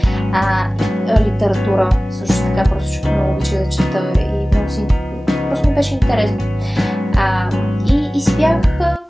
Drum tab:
HH |xxxxxxxx|xxxxxxxx|xxxxxxxx|
SD |--o---o-|--o---o-|--o---o-|
BD |o--o-o-o|---ooo-o|o--o-o-o|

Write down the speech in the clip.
А, литература също така, просто защото много обичах да чета и много си... Просто ми беше интересно. А, и, и си бях